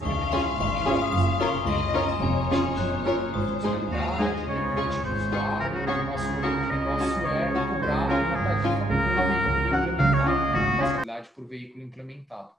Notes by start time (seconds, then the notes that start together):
0.04 C#2 C#3 F5 C#6
0.31 C#4 F4 G#4 C#5 C6
0.59 G#1 G#2 C#6
0.86 C#4 F4 G#4 C#5
1.02 D#6
1.12 F#1 F#2 D#6
1.40 C#4 F4 A#4 C#5 C#6
1.66 C#2 D#5 C6
1.94 C#4 F4 A#4 C#5
2.09 A#5
2.21 F1 F2 C#5 G#5
2.50 C#4 F4 G#4 C#5
2.77 F#1 F#2 F#6
3.05 C#4 F4 A#4 C#5 F6
3.33 G#1 G#2 C5 D#6
3.63 G#3 D#4 G#4 C5
3.89 D#2 F#4 F5
4.19 G#3 D#4 G#4 C5 D#5
4.47 C#2 C#3 C#5
4.76 F4 G#4 C#6
5.04 G#1 G#2 C5
5.32 F4 G#4 C#6
5.59 C#2 C#3 A#4
5.74 F#4
5.87 C#4 F#4 G#4 C#6
6.14 C#2 C#3 G#4
6.42 C#4 F#4 A#4 C#6
6.71 C#2 C#3 D#5
6.99 C#4 F#4 A5
7.25 C#2 C#3 C#5
7.55 C#4 F#4 A5
7.81 C#2 C#3 C5
8.08 C#4 F4 A#4 G#5
8.35 G#1 G#2 G#4
8.63 C#4 F4 G#5
8.90 C#2 C#3 A#4
9.17 C#4 F#4 F#5
9.45 C#2 C#3
9.72 C#4 F#4 F#5
9.99 C#2 C#3 F5
10.13 C#5
10.26 C#4 F4 D#5 G#5
10.54 G#1 G#2 F#4
10.81 C#4 F4 G#4 G#5
10.97 C5